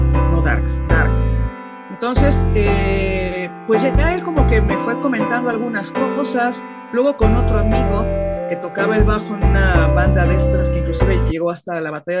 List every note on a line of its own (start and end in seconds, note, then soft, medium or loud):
0.00 0.86 C2 loud
0.00 0.10 D4 medium
0.00 0.11 B4 loud
0.14 0.85 E3 medium
0.14 0.85 C4 medium
0.14 0.85 D4 medium
0.14 0.85 B4 loud
0.89 1.44 A1 loud
0.89 2.08 G3 medium
0.89 2.08 B3 medium
0.89 2.09 C4 medium
0.89 2.09 A4 loud
2.16 3.27 F1 loud
2.16 2.62 F3 medium
2.16 2.63 A3 medium
2.16 2.63 E4 medium
2.16 2.63 G4 loud
2.66 3.67 F3 medium
2.66 3.67 A3 medium
2.66 3.67 E4 medium
2.66 3.67 G4 loud
3.73 4.33 F3 medium
3.73 4.33 A3 medium
3.73 4.33 E4 medium
3.73 4.34 G4 loud
3.94 4.04 G1 medium
4.36 4.65 B1 medium
4.36 4.66 F3 medium
4.36 4.67 A3 medium
4.36 4.67 E4 medium
4.36 4.67 G4 medium
4.69 5.15 E3 medium
4.69 5.16 C4 medium
4.69 5.16 D4 medium
4.69 5.16 B4 loud
5.19 5.90 E3 medium
5.19 5.90 C4 medium
5.19 5.90 D4 medium
5.19 5.91 B4 loud
5.95 7.14 G3 medium
5.95 7.14 B3 medium
5.95 7.14 C4 medium
5.95 7.14 A4 loud
7.21 8.32 F1 loud
7.21 7.68 F3 medium
7.21 7.68 A3 medium
7.21 7.68 E4 medium
7.21 7.69 G4 loud
7.21 7.81 E5 loud
7.71 8.72 F3 medium
7.71 8.72 A3 medium
7.71 8.72 E4 medium
7.71 8.73 G4 loud
7.86 8.33 D5 medium
8.36 8.47 C5 medium
8.78 9.38 F3 medium
8.78 9.38 A3 medium
8.78 9.39 E4 medium
8.78 9.39 G4 loud
8.78 8.97 A4 medium
8.99 9.10 G1 medium
9.41 9.70 B1 medium
9.41 9.72 F3 medium
9.41 9.72 A3 medium
9.41 9.72 E4 medium
9.41 9.72 G4 medium
9.74 10.01 C2 loud
9.74 10.20 E3 medium
9.74 10.21 C4 medium
9.74 10.21 D4 medium
9.74 10.21 B4 loud
9.74 10.34 D5 loud
10.06 10.97 C2 loud
10.24 10.95 E3 medium
10.24 10.95 C4 medium
10.24 10.96 D4 medium
10.24 10.96 C5 loud
10.38 10.85 C5 medium
10.88 10.99 B4 medium
11.00 11.32 A1 loud
11.00 11.32 G3 medium
11.00 11.32 B3 medium
11.00 11.32 C4 medium
11.00 11.32 A4 loud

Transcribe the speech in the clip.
no darks, dark. Entonces, eh, pues ya él como que me fue comentando algunas cosas, luego con otro amigo que tocaba el bajo en una banda de estas que inclusive llegó hasta la batalla